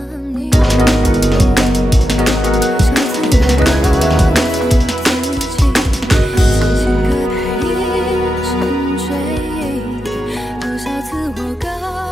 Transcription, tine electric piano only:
0.52 0.75 B3 loud
0.52 0.75 F#4 medium
0.52 0.76 G#4 medium
0.52 0.76 A#4 loud
0.52 0.76 D#5 loud
0.79 1.02 B3 medium
0.79 1.03 F#4 medium
0.79 1.03 G#4 medium
0.79 1.04 A#4 medium
0.79 1.04 D#5 loud
1.03 2.16 B3 medium
1.03 2.16 F#4 medium
1.03 2.17 G#4 medium
1.03 2.17 A#4 medium
1.08 2.18 F#5 loud
2.18 2.41 B3 medium
2.18 2.42 F#4 medium
2.18 2.43 G#4 medium
2.18 2.43 A#4 medium
2.18 2.43 D#5 medium
2.42 3.30 B3 medium
2.42 3.30 F#4 medium
2.42 3.31 G#4 medium
2.42 3.31 A#4 medium
2.47 3.32 F#5 loud
3.57 3.81 C#4 medium
3.57 3.82 E4 medium
3.57 3.82 G#4 medium
3.57 3.83 B4 medium
3.57 3.83 D#5 loud
3.82 4.88 C#4 medium
3.82 4.88 E4 medium
3.82 4.89 G#4 medium
3.82 4.89 B4 medium
3.87 4.90 E5 loud
6.07 6.19 B3 medium
6.07 6.20 F#4 medium
6.07 6.21 G#4 medium
6.13 6.22 A#4 medium
6.13 6.23 D#5 loud
6.34 10.34 B3 medium
6.34 10.35 F#4 medium
6.34 10.36 G#4 medium
6.39 10.37 A#4 medium
6.39 10.38 D#5 medium

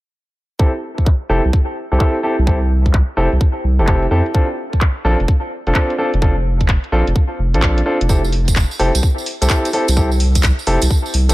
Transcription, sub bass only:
1.30 1.41 F1 loud
1.45 1.51 C2 medium
1.92 1.98 C2 medium
2.39 3.02 C2 medium
3.17 3.28 F1 loud
3.33 3.38 C2 medium
3.64 3.81 C2 medium
3.79 4.07 F1 medium
4.11 4.22 F2 medium
5.05 5.16 A#1 loud
5.20 5.26 F1 medium
5.67 5.73 F1 medium
6.14 6.77 F1 medium
6.92 7.03 A#1 medium
7.07 7.13 F1 medium
7.39 7.56 F1 medium
7.54 7.82 A#1 medium
8.01 8.64 F1 medium
8.80 8.91 F1 medium
8.95 9.01 C2 medium
9.42 9.48 C2 medium
9.88 10.52 C2 medium
10.67 10.78 F1 loud
10.82 10.88 C2 medium
11.14 11.31 C2 medium
11.29 11.33 F1 medium

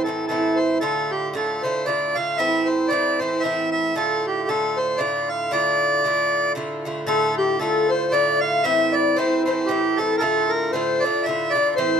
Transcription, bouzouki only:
0.06 0.28 A2 soft
0.06 0.29 E3 soft
0.06 0.30 C4 soft
0.06 0.30 E4 medium
0.29 0.80 A2 soft
0.29 0.82 E3 medium
0.29 0.82 C4 medium
0.29 0.82 E4 medium
0.81 1.32 A2 medium
0.81 1.33 D3 medium
0.81 1.35 A3 medium
0.81 1.35 F4 medium
1.34 1.62 A2 medium
1.34 1.63 D3 medium
1.34 1.64 A3 medium
1.34 1.65 F4 medium
1.63 1.85 A2 soft
1.63 1.86 D3 soft
1.63 1.87 A3 medium
1.63 1.88 F4 soft
1.86 2.14 A2 medium
1.86 2.15 D3 soft
1.86 2.16 A3 medium
1.86 2.16 F4 medium
2.16 2.38 A2 soft
2.16 2.39 D3 soft
2.16 2.39 A3 soft
2.16 2.39 F4 medium
2.39 2.89 A2 medium
2.39 2.90 E3 medium
2.39 2.91 C4 medium
2.39 2.91 E4 medium
2.90 3.19 A2 medium
2.90 3.20 E3 medium
2.90 3.20 C4 medium
2.90 3.21 E4 medium
3.20 3.42 A2 soft
3.20 3.43 E3 soft
3.20 3.43 C4 soft
3.20 3.44 E4 medium
3.43 3.94 A2 medium
3.43 3.95 E3 medium
3.43 3.96 C4 medium
3.43 3.96 E4 medium
3.96 4.48 A2 medium
3.96 4.49 D3 medium
3.96 4.50 A3 medium
3.96 4.50 F4 medium
4.49 4.97 A2 medium
4.49 4.99 D3 medium
4.49 5.00 A3 medium
4.49 5.00 F4 medium
4.98 5.50 A2 medium
4.98 5.52 D3 medium
4.98 5.53 A3 medium
4.98 5.53 F4 medium
5.51 6.03 A2 medium
5.51 6.05 D3 medium
5.51 6.06 A3 medium
5.51 6.07 F4 medium
6.04 6.54 A2 soft
6.04 6.55 D3 medium
6.04 6.57 A3 medium
6.04 6.57 F4 medium
6.55 6.84 A2 medium
6.55 6.85 D3 medium
6.55 6.85 A3 medium
6.55 6.86 F4 medium
6.85 7.05 A2 medium
6.85 7.06 D3 medium
6.85 7.07 A3 soft
6.85 7.07 F4 medium
7.07 7.58 A2 medium
7.07 7.59 D3 medium
7.07 7.61 A3 medium
7.07 7.61 F4 medium
7.59 8.11 A2 soft
7.59 8.11 D3 soft
7.59 8.13 A3 medium
7.59 8.13 F4 medium
8.12 8.63 A2 medium
8.12 8.64 D3 medium
8.12 8.65 A3 medium
8.12 8.65 F4 medium
8.64 9.15 A2 medium
8.64 9.17 E3 medium
8.64 9.18 C4 medium
8.64 9.18 E4 medium
9.16 9.45 A2 medium
9.16 9.46 E3 soft
9.16 9.46 C4 medium
9.16 9.47 E4 medium
9.46 9.67 A2 soft
9.46 9.68 E3 medium
9.46 9.69 C4 soft
9.46 9.70 E4 medium
9.69 9.97 A2 medium
9.69 9.98 E3 medium
9.69 9.98 C4 medium
9.69 10.00 E4 medium
9.98 10.19 A2 soft
9.98 10.21 E3 soft
9.98 10.21 C4 soft
9.98 10.22 E4 medium
10.21 10.72 A2 medium
10.21 10.73 D3 medium
10.21 10.75 A3 medium
10.21 10.75 F4 medium
10.73 11.03 A2 medium
10.73 11.03 D3 medium
10.73 11.04 A3 medium
10.73 11.05 F4 medium
11.04 11.25 A2 soft
11.04 11.26 D3 medium
11.04 11.27 A3 medium
11.04 11.28 F4 medium
11.26 11.54 A2 medium
11.26 11.54 D3 medium
11.26 11.55 A3 medium
11.26 11.56 F4 medium
11.55 11.77 A2 soft
11.55 11.78 D3 soft
11.55 11.79 A3 medium
11.55 11.79 F4 soft
11.78 12.00 A2 medium
11.78 12.00 E3 medium
11.78 12.00 C4 medium
11.78 12.00 E4 medium

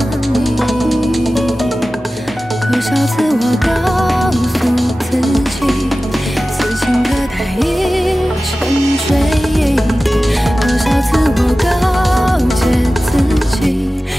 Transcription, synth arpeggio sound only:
0.00 0.07 A3 loud
0.12 0.15 A3 loud
0.35 0.39 A3 medium
0.69 0.75 A3 loud
0.80 0.83 A3 loud
1.03 1.07 A3 medium
1.26 1.32 A3 medium
1.37 1.43 A3 medium
1.49 1.53 A3 medium
1.60 1.64 A#3 medium
1.71 1.75 A4 medium
1.82 1.89 A3 loud
1.94 1.96 A3 loud
2.17 2.21 A3 medium
2.50 2.57 A3 loud
2.62 2.65 A3 loud
2.85 2.89 A3 medium
3.19 3.25 A3 loud
3.30 3.33 A3 loud
3.53 3.57 A3 medium
3.87 3.93 A3 loud
3.98 4.01 A3 loud
4.21 4.25 A3 medium
4.55 4.61 A3 loud
4.67 4.69 A3 loud
4.89 4.93 A3 medium
5.23 5.29 A3 loud
5.35 5.37 A3 loud
5.57 5.62 A3 medium
5.91 5.98 A3 medium
6.03 6.05 A3 medium
6.26 6.30 A3 medium
6.48 6.52 A3 medium
6.82 6.89 A3 medium
6.94 6.96 A3 medium
7.17 7.21 A3 medium
7.39 7.43 A3 medium
7.85 7.89 A3 medium
8.30 8.34 A3 medium
8.53 8.57 A3 medium
8.76 8.80 A3 medium
8.99 9.03 A3 medium
9.10 9.16 A3 loud
9.21 9.24 A3 loud
9.44 9.48 A3 medium
9.78 9.84 A3 loud
9.89 9.92 A3 loud
10.12 10.16 A3 medium
10.46 10.52 A3 loud
10.58 10.60 A3 loud
10.80 10.84 A3 medium
11.14 11.20 A3 loud
11.26 11.28 A3 loud
11.49 11.53 A3 medium
11.82 11.89 A3 loud
11.94 11.96 A3 loud
12.17 12.21 A3 medium
12.51 12.57 A3 loud
12.62 12.65 A3 loud
12.85 12.89 A3 medium
13.19 13.25 A3 loud
13.30 13.33 A3 loud
13.53 13.57 A3 medium

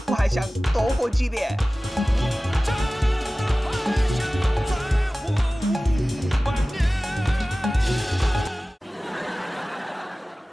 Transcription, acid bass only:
0.08 0.14 G#3 loud
0.18 0.26 G#2 medium
0.31 0.44 B2 loud
0.42 0.46 G#2 medium
0.55 0.64 F#2 medium
0.66 0.73 D#3 medium
0.79 0.85 G#2 loud
0.89 0.96 G#1 loud
1.13 1.17 G#2 medium
1.49 1.58 G#2 medium
1.60 1.64 G#2 loud
1.84 1.88 G#2 medium
1.97 2.03 G#3 loud
2.07 2.15 G#2 medium
2.20 2.33 B2 loud
2.31 2.35 G#2 medium
2.44 2.53 F#2 medium
2.55 2.62 D#3 medium
2.68 2.74 G#2 loud
2.78 2.85 G#1 loud
3.02 3.06 G#2 medium
3.39 3.47 G#2 medium
3.49 3.54 G#2 loud
3.73 3.77 G#2 medium
3.86 3.92 G#3 loud
3.96 4.04 G#2 medium
4.09 4.22 B2 loud
4.20 4.24 G#2 medium
4.33 4.42 F#2 medium
4.44 4.51 D#3 medium
4.57 4.63 G#2 loud
4.67 4.74 G#1 loud
4.91 4.95 G#2 medium
5.28 5.40 G#2 loud
5.38 5.42 G#3 loud
5.62 5.76 G#3 loud
5.75 5.84 C#3 medium
5.85 5.93 G#2 medium
5.98 6.11 B2 loud
6.09 6.13 G#2 medium
6.22 6.31 F#2 medium
6.33 6.40 D#3 medium
6.46 6.51 G#2 loud
6.56 6.63 G#1 loud
6.80 6.84 G#2 medium
7.16 7.25 G#2 medium
7.27 7.31 G#2 loud
7.51 7.55 G#2 medium
7.64 7.70 G#3 loud
7.74 7.82 G#2 medium
7.87 8.00 B2 loud
7.98 8.02 G#2 medium
8.11 8.20 F#2 medium
8.22 8.29 D#3 medium
8.34 8.40 G#2 loud

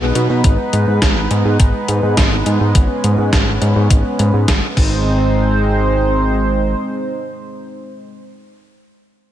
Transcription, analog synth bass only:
0.00 0.12 B1 medium
0.15 0.28 B2 medium
0.30 0.43 B2 medium
0.44 0.57 G#1 loud
0.73 0.86 G#2 medium
0.88 1.00 G#2 medium
1.02 1.27 G#1 medium
1.31 1.44 G#2 medium
1.45 1.58 G#2 medium
1.60 1.72 G#1 loud
1.88 2.01 G#2 medium
2.03 2.16 G#2 medium
2.17 2.43 G#1 medium
2.46 2.59 G#2 medium
2.61 2.73 G#2 medium
2.75 2.88 G#1 loud
3.04 3.17 G#2 medium
3.18 3.31 G#2 medium
3.33 3.58 G#1 medium
3.61 3.74 G#2 medium
3.76 3.89 G#2 medium
3.90 4.03 G#1 medium
4.19 4.32 G#2 medium
4.34 4.46 G#2 medium
4.48 4.61 G#1 medium
4.77 6.75 G#1 medium

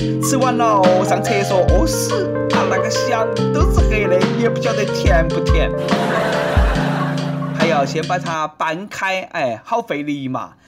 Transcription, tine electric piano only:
0.00 1.65 C3 medium
0.00 1.65 A3 medium
0.00 1.65 D#4 medium
0.85 1.08 D#5 medium
1.08 1.16 G5 medium
1.27 1.51 F5 loud
1.51 1.69 D5 medium
1.69 3.34 A#2 medium
1.69 3.34 A3 medium
1.69 3.34 D4 medium
1.69 1.93 C5 loud
1.93 2.12 A#4 loud
2.12 2.35 D5 medium
2.35 2.54 C5 medium
2.54 2.78 A#4 medium
2.77 2.85 D5 medium
2.96 3.20 C5 loud
3.20 3.38 A#4 medium
3.38 3.96 C3 medium
3.38 3.96 G3 medium
3.38 3.96 C4 medium
3.38 3.62 A4 medium
3.62 3.81 G4 medium
3.80 4.04 C5 medium
4.04 4.23 A4 medium
4.21 4.80 C#3 medium
4.21 4.80 E3 medium
4.21 4.80 A#3 medium
4.21 4.46 A#4 medium
4.47 4.63 C5 medium
4.65 4.87 C#5 medium
4.89 5.07 A#4 medium
5.07 5.65 D3 medium
5.07 5.65 F3 medium
5.07 5.65 C4 medium
5.07 5.31 C5 loud
5.31 5.50 A4 medium
5.50 5.74 C5 medium
5.74 5.92 D5 medium
5.92 6.16 F5 medium
6.15 6.32 E5 medium
6.34 7.56 D5 medium
6.75 7.98 D3 medium
6.75 7.98 F3 medium
6.75 7.99 C4 medium

